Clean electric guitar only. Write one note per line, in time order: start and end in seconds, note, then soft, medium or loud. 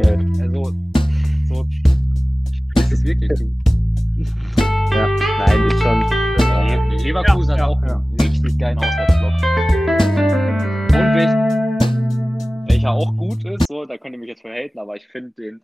0.00 0.33 E4 medium
4.61 4.88 A4 medium
4.92 5.19 G4 medium
5.21 5.48 A4 medium
5.51 5.78 G4 medium
5.81 6.08 A4 medium
6.11 6.39 G4 medium
6.41 7.57 A4 medium
8.83 8.98 G5 medium
8.98 9.13 E5 medium
9.13 9.28 D#5 medium
9.28 9.41 D5 medium
9.43 9.56 C5 medium
9.57 9.72 A4 medium
9.72 9.85 G4 medium
9.88 10.02 E4 medium
10.02 10.15 D#4 medium
10.17 10.33 D4 medium
10.33 10.48 C4 medium
10.48 10.63 A3 medium
10.63 10.90 G3 medium
10.93 12.68 A3 medium